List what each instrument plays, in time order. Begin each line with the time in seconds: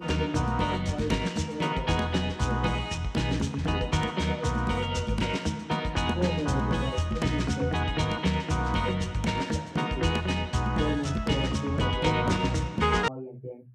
0.08 fingered electric bass D#2, clean electric guitar F#3 B3 D#4 A#4, snare, closed hi-hat, shekere
0.34 fingered electric bass B1, clean electric guitar D#3, transistor combo organ A#3 B3 D#4 F#4, closed hi-hat, shekere
0.48 closed hi-hat, high conga
0.59 fingered electric bass F#1, clean electric guitar F#3 B3 D#4 A#4, kick, open hi-hat, high conga, low conga, shekere
0.73 clean electric guitar F#3 B3 D#4, closed hi-hat
0.86 closed hi-hat, shekere
0.98 fingered electric bass G#1, kick, snare, closed hi-hat, high conga
1.10 clean electric guitar F#3 B3 D#4 A#4, kick, snare, closed hi-hat, high conga, shekere
1.24 snare, closed hi-hat, low conga
1.36 clean electric guitar D#3, closed hi-hat, high conga, shekere
1.50 closed hi-hat
1.60 clean electric guitar D#3 F#3 B3 D#4 A#4, transistor combo organ A#3 B3 D#4 F#4, closed hi-hat, low conga, shekere
1.76 kick, closed hi-hat
1.87 fingered electric bass E1, clean electric guitar E3 B3 D#4 G#4, transistor combo organ G#3 B3 D#4 F#4, kick, snare, closed hi-hat, shekere
1.99 closed hi-hat, high conga
2.12 clean electric guitar F#3 B3 D#4 G#4, snare, closed hi-hat, shekere
2.29 snare
2.39 fingered electric bass B1, transistor combo organ G#3 B3 D#4 F#4, closed hi-hat, shekere
2.51 high conga
2.63 clean electric guitar E3 B3 D#4 G#4, kick, open hi-hat, high conga, low conga, shekere
2.78 clean electric guitar D#4 G#4
2.91 fingered electric bass E1, closed hi-hat, shekere
3.05 kick
3.15 fingered electric bass B1, clean electric guitar D#3 B3 D#4 G#4, kick, snare, closed hi-hat, high conga, shekere
3.29 snare, closed hi-hat, low conga
3.40 clean electric guitar C#3, closed hi-hat, high conga, shekere
3.54 fingered electric bass E1, clean electric guitar C#3, snare
3.65 fingered electric bass E1, clean electric guitar D#3 B3 D#4 G#4, transistor combo organ G#3 B3 D#4 F#4, kick, closed hi-hat, low conga, shekere
3.81 kick, closed hi-hat
3.92 fingered electric bass G#1, clean electric guitar D#3 F#3 B3 D#4 A#4, transistor combo organ A#3 B3 D#4 F#4, kick, closed hi-hat, shekere
4.03 high conga
4.07 closed hi-hat
4.17 fingered electric bass D#2, clean electric guitar F#3 B3 D#4 A#4, snare, closed hi-hat, shekere
4.42 fingered electric bass B1, clean electric guitar D#3, transistor combo organ A#3 B3 D#4 F#4, closed hi-hat, shekere
4.55 closed hi-hat, high conga
4.67 fingered electric bass F#1, clean electric guitar F#3 B3 A#4, kick, open hi-hat, high conga, low conga, shekere
4.82 clean electric guitar B3 D#4 A#4, closed hi-hat
4.95 closed hi-hat, shekere
5.07 fingered electric bass G#1, kick, closed hi-hat, high conga
5.18 clean electric guitar F#3 B3 D#4 A#4, kick, snare, closed hi-hat, high conga, shekere
5.33 snare, closed hi-hat, low conga
5.45 clean electric guitar D#3, closed hi-hat, high conga, shekere
5.59 closed hi-hat
5.70 clean electric guitar D#3 F#3 B3 D#4 A#4, transistor combo organ A#3 B3 D#4 F#4, closed hi-hat, high conga, low conga, shekere
5.85 kick, closed hi-hat
5.95 fingered electric bass E1, transistor combo organ G#3 B3 D#4 F#4, clean electric guitar B3 D#4 G#4, muted clean electric guitar stroke, kick, closed hi-hat, shekere
6.09 closed hi-hat, high conga
6.21 clean electric guitar F#3 D#4 G#4, muted clean electric guitar stroke, snare, closed hi-hat, shekere
6.37 snare
6.45 fingered electric bass B1, transistor combo organ G#3 B3 D#4 F#4, closed hi-hat, shekere
6.60 high conga
6.71 clean electric guitar E3 B3 G#4, transistor combo organ C#5, muted clean electric guitar stroke, kick, open hi-hat, high conga, low conga, shekere
6.86 clean electric guitar D#4 G#4
6.97 fingered electric bass E1, transistor combo organ D#5, closed hi-hat, shekere
7.11 kick, snare, high conga
7.22 fingered electric bass B1, clean electric guitar D#3 B3 D#4, kick, closed hi-hat, high conga, shekere
7.26 snare
7.38 snare, closed hi-hat
7.47 clean electric guitar C#3, transistor combo organ F#5, closed hi-hat, high conga, shekere
7.60 fingered electric bass E1, clean electric guitar C#3
7.71 fingered electric bass E1, clean electric guitar D#3 B3 D#4 G#4, transistor combo organ G#3 B3 D#4 F#4 G#5, low conga, shekere
7.76 closed hi-hat
7.87 clean electric guitar D#4 G#4, kick, closed hi-hat
7.97 fingered electric bass G#1, clean electric guitar D#3 F#3 D#4 A#4, transistor combo organ A#3 B3 D#4 F#4, muted clean electric guitar stroke, kick, closed hi-hat, shekere
8.11 closed hi-hat, high conga
8.23 fingered electric bass D#2, clean electric guitar F#3 B3 D#4 A#4, snare, closed hi-hat, shekere
8.39 snare
8.49 fingered electric bass B1, clean electric guitar D#3, transistor combo organ A#3 B3 D#4 F#4, closed hi-hat, shekere
8.64 snare, closed hi-hat
8.74 fingered electric bass F#1, clean electric guitar F#3 B3 D#4 A#4, kick, open hi-hat, high conga, low conga, shekere
8.88 clean electric guitar F#3 B3 D#4 A#4, closed hi-hat
9.01 closed hi-hat, shekere
9.14 fingered electric bass G#1, kick, closed hi-hat
9.24 clean electric guitar F#3 B3 D#4 A#4, kick, snare, closed hi-hat, high conga, shekere
9.38 snare, closed hi-hat, low conga
9.50 clean electric guitar D#3, closed hi-hat, high conga, shekere
9.67 closed hi-hat
9.75 clean electric guitar D#3 F#3 B3 D#4 A#4, transistor combo organ A#3 B3 D#4 F#4, closed hi-hat, high conga, low conga, shekere
9.91 kick, closed hi-hat
10.01 fingered electric bass E1, clean electric guitar E3 B3 D#4 G#4, transistor combo organ G#3 B3 D#4 F#4, kick, closed hi-hat, shekere
10.15 closed hi-hat, high conga
10.25 clean electric guitar F#3 B3 D#4 G#4, closed hi-hat
10.29 snare, shekere
10.53 fingered electric bass B1, transistor combo organ G#3 B3 D#4 F#4, closed hi-hat, shekere
10.66 high conga
10.76 clean electric guitar E3 B3 D#4 G#4, transistor combo organ G#5, kick, open hi-hat, high conga, low conga
10.81 shekere
11.03 fingered electric bass E1, transistor combo organ E5, closed hi-hat, shekere
11.15 kick, high conga
11.27 fingered electric bass B1, clean electric guitar D#3 B3 D#4 G#4, transistor combo organ D#5, kick, snare, closed hi-hat, high conga, shekere
11.41 snare, closed hi-hat, low conga
11.52 clean electric guitar C#3, transistor combo organ C#5, closed hi-hat, high conga, shekere
11.67 fingered electric bass E1, clean electric guitar C#3
11.78 fingered electric bass F#1, clean electric guitar D#3 B3 D#4 G#4, transistor combo organ G#3 B3 D#4 F#4 B4, kick, closed hi-hat, high conga, low conga, shekere
11.93 clean electric guitar D#4 G#4, kick, closed hi-hat
12.02 fingered electric bass G#1, clean electric guitar D#3 F#3 B3 D#4 A#4, transistor combo organ A#3 B3 D#4 F#4, kick, closed hi-hat, high conga, low conga, shekere
12.28 clean electric guitar F#3 B3, snare, closed hi-hat, high conga, low conga, shekere
12.32 clean electric guitar D#4 A#4
12.43 fingered electric bass B1, snare, shekere
12.54 clean electric guitar D#3, closed hi-hat, high conga, shekere
12.78 fingered electric bass D#2, clean electric guitar F#3 B3 D#4 A#4, tenor saxophone G#3, trumpet G#4, snare, open hi-hat, high conga, low conga, shekere
12.92 clean electric guitar F#3, tenor saxophone G#3, transistor combo organ A#3 B3 D#4 F#4, trumpet G#4, kick, shekere
13.03 trumpet A#4, closed hi-hat, high conga